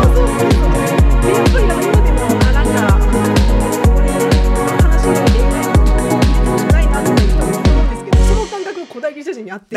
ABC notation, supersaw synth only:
X:1
M:4/4
L:1/16
Q:1/4=126
K:F#
V:1 name="Supersaw synth"
[A,CEAc]3 [A,CEAe] [A,CEAc]2 [A,CEAc]2 [A,CEAd] [A,CEAe] [A,CEAd] [A,CEAd] z [A,CEAc] [A,CEAd] [A,CEAe] | [B,DGAB]3 [B,DGAB] [B,DGAB]2 [B,DGAB]2 [B,DGAB] [B,DGAB] [B,DGAB] [B,DGAB] z [B,DGAB] [B,DGAB] [B,DGAB] | [A,CFAc]3 [A,CFAf] [A,CFAc]2 [A,CFAc]2 [A,CFAd] [A,CFAf] [A,CFAd] [A,CFAd] z [A,CFAc] [A,CFAd] [A,CFAf] | [B,DFGB]3 [B,DFGd] [B,DFGB]2 [B,DFGB]2 [B,DFGc] [B,DFGd] [B,DFGd] [B,DFGc] [B,DFGd]2 [B,DFGd] z |
[A,CFAc] z3 [A,CFAc]2 z8 z2 |]